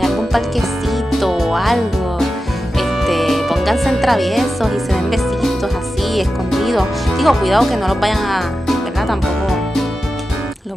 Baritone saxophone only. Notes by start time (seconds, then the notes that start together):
0.05 E2
0.32 G#2
0.59 F#2
1.67 A2
2.21 F#2
2.47 A2
2.75 B2
3.83 F#2
4.37 E2
4.64 F#2
4.91 E2
5.99 F#2
6.53 E2
6.80 G#2
7.08 E2
8.14 F#2
8.68 E2
8.95 G#2
9.22 D2
10.31 F#2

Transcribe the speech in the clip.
algún parquecito o algo, este, pónganse en traviesos y se den besitos así, escondidos. Digo, cuidado que no los vayan a, ¿verdad? Tampoco lo